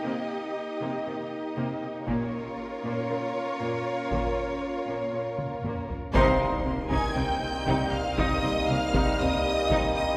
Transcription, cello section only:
\new Staff \with { instrumentName = "Cello section" } { \clef bass \time 4/4 \key c \phrygian \tempo 4 = 118 c8 r4 c8 c8 r8 c8 r8 | bes,8 r4 bes,8 bes,8 r8 bes,8 r8 | bes,8 r4 bes,8 bes,8 r8 bes,8 r8 | c8 c8 c8 c8 c8 r8 c8 r8 |
c8 c8 c8 c8 c8 r8 c8 r8 | }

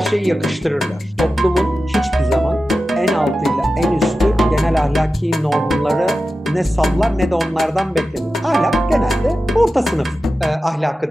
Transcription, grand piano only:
<<
  \new Staff \with { instrumentName = "Grand piano" } { \time 4/4 \key e \major \tempo 4 = 159 r2. r8 bis''8 | b''4 fis''8 dis''8 e''8 gis'8 b'8 dis''8 | \tuplet 3/2 { d''8 eis''8 gis''8 } b''8 a''8 <g'' gis''>4. bis''8~ | \key a \minor bis''8 r2 <c'' g'' a'' c'''>8 <b' b''>8 <bes' e'' g'' bes''>8~ |
<bes' e'' g'' bes''>8 r2. r8 | r2 r8 <d'' f'' a'' d'''>8 <c'' f'' a'' c'''>8 <b' f'' g'' b''>8~ | <b' f'' g'' b''>8 r2. r8 | }
  \new Staff \with { instrumentName = "Grand piano" } { \time 4/4 \key e \major r8 <fis bis dis'>8 r2. | <e b dis'>8 r4. <e b dis'>8 r4. | <gis b d'>1 | \key a \minor <c g b>8 r2 <c g b>8 r4 |
<d g bes>2 <f g cis'>2 | r4. <f c' e'>2~ <f c' e'>8 | <a b f'>4. r2 r8 | }
>>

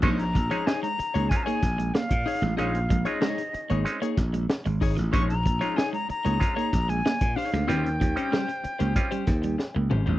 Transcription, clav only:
\new Staff \with { instrumentName = "Clav" } { \time 4/4 \key bes \dorian \tempo 4 = 94 <aes c' des' ees'>16 r8 <aes c' des' ees'>16 r8 <des' f'>16 <des' ees'>16 <aes c' des' f'>16 r16 <des' ees'>16 r4 r16 | <aes c' des' ees'>16 r8 <aes c' des' f'>16 r8 <des' ees'>16 <des' ees'>16 <aes c' des' ees'>16 r16 <des' ees'>16 r8. <des' ees'>16 r16 | <aes c' des' ees'>16 r8 <aes c' des' f'>16 r8 <des' ees'>16 <des' f'>16 <aes c' des' f'>16 r16 <des' ees'>16 r8. <des' ees'>16 r16 | <g c' des' f'>16 r8 <g c' des' ees'>16 r8 <des' ees'>16 <des' f'>16 <g c' des' f'>16 r16 <des' f'>16 r8. <des' f'>16 r16 | }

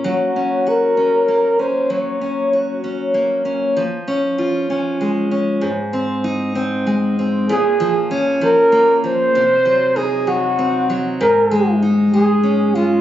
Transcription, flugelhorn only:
\new Staff \with { instrumentName = "Flugelhorn" } { \time 6/8 \key bes \minor \tempo 4. = 65 ges'4 bes'4. c''8 | des''4. r4. | r2. | r2. |
aes'4 r8 bes'4 c''8~ | c''4 aes'8 ges'4 r8 | bes'4 r8 aes'4 f'8 | }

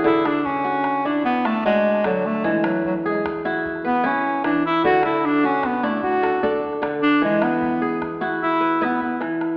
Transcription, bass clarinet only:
\new Staff \with { instrumentName = "Bass clarinet" } { \time 12/8 \key d \lydian \tempo 4. = 101 e'8 d'8 cis'4. d'8 b8 a8 gis4 fis8 a8 | gis8 fis8 fis8 gis8 r4. b8 cis'4 d'8 e'8 | fis'8 e'8 d'8 cis'8 b8 a8 fis'4. r4 d'8 | gis8 b4. r4 e'4 b8 b8 r4 | }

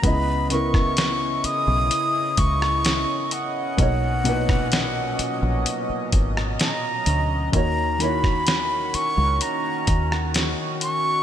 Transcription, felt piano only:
\new Staff \with { instrumentName = "Felt piano" } { \time 4/4 \key cis \dorian \tempo 4 = 64 <cis b e' dis''>8 <cis b e' ais'>4. r2 | <b, ais dis' cis''>8 <ais, b, dis' b'>4. r2 | <dis ais fis' cis''>8 <dis ais e' fis' cis''>4. r2 | }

